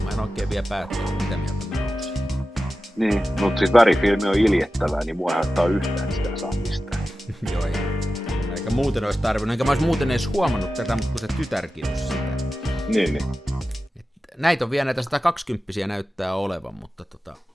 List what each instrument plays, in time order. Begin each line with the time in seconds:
Already playing: hollow-body jazz guitar G3 D4 F4 A4 A#4, downlifter
0.11 fretless electric bass G1, open hi-hat, shaker
0.38 fretless electric bass G1, shaker
0.51 kick, open hi-hat, shaker
0.65 open hi-hat, shaker
0.90 fretless electric bass G1, hollow-body jazz guitar G3 D4 F4, shaker
0.94 hollow-body jazz guitar A4 A#4
1.06 open hi-hat, shaker
1.20 snare, open hi-hat, shaker
1.48 shaker
1.61 open hi-hat, shaker
1.72 fretless electric bass C2, hollow-body jazz guitar C4 G4 D5, kick, open hi-hat, shaker
1.77 hollow-body jazz guitar D#5
1.88 open hi-hat
2.02 shaker
2.15 fretless electric bass C2, open hi-hat, shaker
2.29 fretless electric bass C2, open hi-hat, shaker
2.56 fretless electric bass C2, snare, shaker
2.70 open hi-hat, shaker
2.84 open hi-hat, shaker
3.10 fretless electric bass C2, hollow-body jazz guitar C4 G4 A#4 D5 D#5, kick, shaker
3.25 open hi-hat, shaker
3.37 hollow-body jazz guitar C4 G4 A#4 D5 D#5, snare, open hi-hat, shaker
3.66 shaker
3.79 open hi-hat, shaker
3.90 fretless electric bass C2, hollow-body jazz guitar C4 G4 A#4 D5, kick, open hi-hat, shaker
3.95 hollow-body jazz guitar D#5
4.06 open hi-hat
4.20 shaker
4.33 fretless electric bass C2, open hi-hat, shaker
4.47 fretless electric bass C2, open hi-hat, shaker
4.61 open hi-hat
4.74 fretless electric bass C2, shaker
4.88 kick, open hi-hat, shaker
5.01 open hi-hat, shaker
5.28 hollow-body jazz guitar C4 G4 A#4 D5 D#5, shaker
5.43 fretless electric bass C2, open hi-hat, shaker
5.56 snare, open hi-hat, shaker
5.82 hollow-body jazz guitar C4 G4 A#4 D5 D#5, shaker
5.97 open hi-hat, shaker
6.08 fretless electric bass G1, hollow-body jazz guitar G3 D4 F4 A4, kick, open hi-hat, shaker
6.13 hollow-body jazz guitar A#4
6.24 open hi-hat
6.39 shaker
6.52 fretless electric bass G1, open hi-hat, shaker
6.65 fretless electric bass G1, open hi-hat, shaker
6.92 fretless electric bass G1, snare, shaker
7.06 open hi-hat, shaker
7.20 open hi-hat, shaker
7.45 fretless electric bass G1, hollow-body jazz guitar G3 D4 F4 A4 A#4, kick, shaker
7.61 open hi-hat, shaker
7.73 hollow-body jazz guitar G3 D4 F4 A4 A#4, snare, open hi-hat, shaker
8.02 shaker
8.15 open hi-hat, shaker
8.26 fretless electric bass G1, hollow-body jazz guitar G3 D4 F4 A4, kick, open hi-hat, shaker
8.31 hollow-body jazz guitar A#4
8.43 open hi-hat
8.57 shaker
8.70 fretless electric bass G1, open hi-hat, shaker
8.83 fretless electric bass G1, open hi-hat, shaker
9.11 fretless electric bass G1, shaker
9.24 kick, open hi-hat, shaker
9.38 open hi-hat, shaker
9.63 fretless electric bass G1, hollow-body jazz guitar G3 D4 F4 A4, shaker
9.68 hollow-body jazz guitar A#4
9.79 open hi-hat, shaker
9.93 snare, open hi-hat, shaker
10.21 shaker
10.34 open hi-hat, shaker
10.44 fretless electric bass C2, hollow-body jazz guitar C4 G4 D5, kick, open hi-hat, shaker
10.50 hollow-body jazz guitar D#5
10.61 open hi-hat
10.76 shaker
10.88 fretless electric bass C2, open hi-hat, shaker
11.02 fretless electric bass C2, open hi-hat, shaker
11.29 fretless electric bass C2, snare, shaker
11.43 open hi-hat, shaker
11.57 open hi-hat, shaker
11.82 fretless electric bass C2, hollow-body jazz guitar C4 G4 A#4 D5 D#5, kick, shaker
11.98 open hi-hat, shaker
12.09 hollow-body jazz guitar C4 G4 A#4 D5 D#5, snare, open hi-hat, shaker
12.39 shaker
12.52 open hi-hat, shaker
12.63 fretless electric bass C2, hollow-body jazz guitar C4 G4 A#4, kick, open hi-hat, shaker
12.67 hollow-body jazz guitar D5 D#5
12.79 open hi-hat
12.93 shaker
13.06 fretless electric bass C2, open hi-hat, shaker
13.20 fretless electric bass C2, open hi-hat, shaker
13.34 open hi-hat
13.47 fretless electric bass C2, shaker
13.61 kick, open hi-hat, shaker
13.75 open hi-hat, shaker